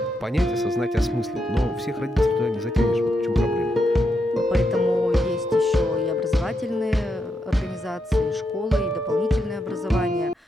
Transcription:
Already playing: C3 A#4 C5
0.38 F2 F4, kick
0.97 F2 D#4, kick
1.36 G#4
1.57 F2, kick
1.97 D#4
2.16 F2 A4, kick
2.55 D#4
2.76 A#2 A#3 F4 A#4, kick
3.36 A#2 G#4, kick
3.76 A#4
3.95 A#2 F4, kick
4.36 C5
4.55 A#2, kick
4.75 A#4
4.94 F4
5.14 F2 C5, kick
5.52 A4
5.73 F2 C5, kick
6.33 F2, kick
6.72 A4
6.93 F2, kick
7.52 F2 D#5, kick
8.11 F2 A4, kick
8.71 F2 D5, kick
9.09 A4
9.31 F2, kick
9.69 D#4
9.90 A#2 F4, kick

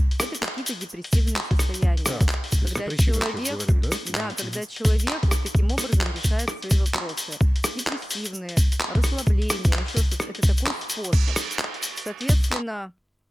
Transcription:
0.11 closed hi-hat
0.20 cross-stick, open hi-hat, shaker
0.35 closed hi-hat, shaker
0.43 clap, shaker
0.58 closed hi-hat
0.66 open hi-hat, shaker
0.81 closed hi-hat, shaker
0.89 shaker
1.04 closed hi-hat
1.12 kick, open hi-hat, shaker
1.28 closed hi-hat, shaker
1.36 clap, shaker
1.51 kick, closed hi-hat
1.59 cross-stick, open hi-hat, shaker
1.74 closed hi-hat, shaker
1.82 kick, shaker
1.97 closed hi-hat
2.06 cross-stick, open hi-hat, shaker
2.21 kick, closed hi-hat, shaker
2.29 clap, shaker
2.44 open hi-hat
2.52 kick, open hi-hat, shaker
2.67 closed hi-hat, shaker
2.75 cross-stick, shaker
2.90 closed hi-hat
2.99 kick, open hi-hat, shaker
3.13 closed hi-hat, shaker
3.22 cross-stick, clap, shaker
3.37 closed hi-hat
3.45 open hi-hat, shaker
3.60 closed hi-hat, shaker
3.68 kick, shaker
3.83 closed hi-hat
3.92 cross-stick, open hi-hat, shaker
4.06 closed hi-hat, shaker
4.15 clap, shaker
4.30 closed hi-hat
4.38 open hi-hat, shaker
4.53 closed hi-hat, shaker
4.62 shaker
4.76 closed hi-hat
4.85 kick, open hi-hat, shaker
4.99 closed hi-hat, shaker
5.08 clap, shaker
5.23 kick, closed hi-hat
5.31 cross-stick, open hi-hat, shaker
5.46 closed hi-hat, shaker
5.55 kick, shaker
5.69 closed hi-hat
5.78 cross-stick, open hi-hat, shaker
5.92 kick, closed hi-hat, shaker
6.01 clap, shaker
6.16 open hi-hat
6.24 kick, open hi-hat, shaker
6.39 closed hi-hat, shaker
6.48 cross-stick, shaker
6.62 closed hi-hat
6.70 kick, open hi-hat, shaker
6.86 closed hi-hat, shaker
6.94 cross-stick, clap, shaker
7.09 closed hi-hat
7.17 open hi-hat, shaker
7.31 closed hi-hat, shaker
7.41 kick, shaker
7.56 closed hi-hat
7.64 cross-stick, open hi-hat, shaker
7.79 closed hi-hat, shaker
7.87 clap, shaker
8.02 closed hi-hat
8.10 open hi-hat, shaker
8.25 closed hi-hat, shaker
8.34 shaker
8.49 closed hi-hat
8.57 kick, open hi-hat, shaker
8.72 closed hi-hat, shaker
8.80 clap, shaker
8.95 kick, closed hi-hat
9.03 cross-stick, open hi-hat, shaker
9.18 closed hi-hat, shaker
9.27 kick, shaker
9.42 closed hi-hat
9.50 cross-stick, open hi-hat, shaker
9.65 kick, closed hi-hat, shaker
9.73 clap, shaker
9.88 open hi-hat
9.97 kick, open hi-hat, shaker
10.11 closed hi-hat, shaker
10.20 cross-stick, shaker
10.35 closed hi-hat
10.43 kick, open hi-hat, shaker
10.57 closed hi-hat, shaker
10.66 cross-stick, clap, shaker
10.81 closed hi-hat
10.90 open hi-hat, shaker
11.04 closed hi-hat, shaker
11.13 kick, crash, shaker
11.28 closed hi-hat
11.36 cross-stick, open hi-hat, shaker
11.51 closed hi-hat, shaker
11.59 clap, shaker
11.74 closed hi-hat
11.83 open hi-hat, shaker
11.97 closed hi-hat, shaker
12.06 shaker
12.21 closed hi-hat
12.29 kick, open hi-hat, shaker
12.43 closed hi-hat, shaker
12.52 clap, shaker

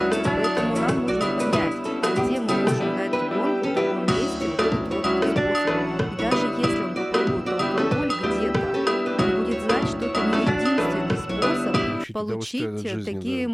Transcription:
Already playing: C#2 F#3 C#4 D4 E4 C#5 F#5 E6
0.12 C#4 E4 A4, cross-stick, shaker
0.24 F#3 D4 E4 C#5, kick, shaker
0.44 high agogo, shaker
0.57 A1 E4 C#5, cross-stick, shaker
0.75 F#3 C#4 D4 E4, shaker
0.88 kick, cross-stick, shaker
1.07 B1 F#4 D5, shaker
1.21 G1 G3 B3 D4 E4 B4 G5, high agogo, shaker
1.40 D4 B4, shaker
1.52 G3 B3 D4 E4 B4, kick, high agogo, shaker
1.71 shaker
1.84 C#4 A4, shaker
2.03 G3 B3 D4 E4 F#4, cross-stick, high agogo, shaker
2.16 B3 G4, kick, low woodblock, shaker
2.36 shaker
2.48 G1 G3 B3 C#4 D4 E4 G4 A4, high agogo, shaker
2.67 B3 G4 A4, cross-stick, mid tom, shaker
2.80 G3 B3 D4 E4
3.13 D4 B4
3.31 G3 B3 D4 E4
3.45 G4
3.63 C#4 A4
3.76 G3 B3 D4 E4 G4 B4
4.08 D2 F#3 C#4 D4 E4 F#4 C#5 F#5 E6, kick, crash, high agogo
4.41 E4 C#5
4.58 D2 F#3 C#4 D4 E4 F#4 A4 D5, cross-stick, high agogo
4.72 kick
4.91 E4 C#5
5.04 C#2 F#3 C#4 D4 E4 F#4, high agogo
5.22 C#4 E4 A4, cross-stick
5.36 D4 F#4 D5, kick
5.55 high agogo
5.67 A1 F#3 C#4 D4 E4 B4, cross-stick
5.99 kick, cross-stick
6.18 B1 E4 C#5
6.31 G1 G3 B3 D4 E4 B4 G5, high agogo
6.63 G3 B3 D4 E4 G4 D5, kick, high agogo
6.96 F#4 D5
7.14 G3 B3 D4 E4 F#4 G4 E5, cross-stick, high agogo
7.27 kick
7.46 F#4 D5
7.59 G1 G3 B3 D4 E4 G4, high agogo
7.78 C#4 A4, cross-stick
7.91 D4 B4, kick
8.10 high agogo
8.23 D2 G3 B3 D4 E4 G4
8.55 G4, kick, cross-stick
8.74 C#4 A4
8.86 G3 B3 D4 E4, cross-stick, high agogo
9.06 D4 B4
9.19 D2 F#3 C#4 D4 E4 F#4 C#5 F#5, kick, high agogo
9.51 E4 C#5
9.69 D2 F#3 C#4 D4 E4 F#4 A4 D5, cross-stick, high agogo
9.82 kick
10.02 E4 C#5
10.14 C#2 F#3 C#4 D4 E4 F#4, high agogo
10.33 C#4 E4 A4, cross-stick
10.47 D4 F#4 D5, kick
10.66 high agogo
10.78 A1 F#3 C#4 D4 E4 B4, cross-stick
11.10 kick, cross-stick
11.29 B1 E4 C#5
11.42 G1 G3 B3 D4 E4 B4 G5, high agogo
11.74 G3 B3 D4 E4 G4 D5, kick, high agogo

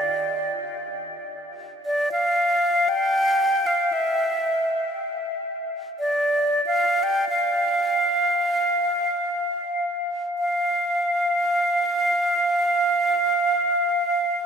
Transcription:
Already playing: D5
1.86 D5
2.12 F5
2.89 G5
3.66 F5
3.93 E5
5.99 D5
6.66 F5
7.03 G5
7.29 F5
10.39 F5

